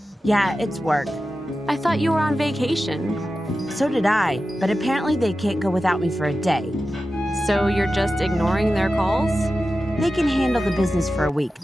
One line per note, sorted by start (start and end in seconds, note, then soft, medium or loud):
0.23 1.84 C#2 soft
0.23 0.68 F#3 soft
0.65 1.06 E3 soft
0.65 1.02 C#4 soft
0.65 1.03 G#4 soft
1.06 1.49 D#3 soft
1.06 1.44 G#4 soft
1.06 1.43 E5 soft
1.48 2.70 C#3 soft
1.48 1.84 C#4 soft
1.48 1.84 G#4 soft
1.87 2.52 G#2 soft
2.29 2.65 C#4 soft
2.29 2.65 G#4 soft
2.68 3.09 F#3 soft
2.68 3.05 E4 soft
2.68 3.05 G#4 soft
3.08 3.49 E3 soft
3.08 3.45 C#4 soft
3.08 3.45 G#4 soft
3.47 5.04 B1 soft
3.47 4.29 D#3 soft
3.88 4.24 D#4 soft
3.88 4.24 G#4 soft
4.27 5.89 F#3 soft
4.27 4.64 F#4 soft
4.27 4.64 G#4 soft
4.68 5.04 D#4 soft
4.68 5.04 G#4 soft
5.08 5.73 F#2 soft
5.48 5.85 D#4 soft
5.48 5.86 G#4 soft
5.89 6.52 F#3 soft
5.89 6.27 F#4 soft
5.89 6.27 G#4 soft
6.31 6.70 D#4 soft
6.31 6.70 G#4 soft
6.73 10.00 C#2 soft
6.73 8.33 C#2 soft
6.73 11.29 G#3 soft
7.14 7.80 E4 soft
7.14 7.56 G#5 medium
7.55 8.21 G#2 soft
7.55 8.38 F#5 medium
7.97 8.62 E4 soft
8.37 9.03 G#2 soft
8.37 9.98 E5 medium
8.77 9.43 E4 soft
9.18 9.83 G#2 soft
9.58 9.99 E4 soft
9.98 11.29 B1 soft
9.98 10.80 D#5 medium
10.38 11.03 F#4 soft
10.77 11.29 F#2 soft
10.77 11.29 C#5 medium
11.19 11.29 F#4 soft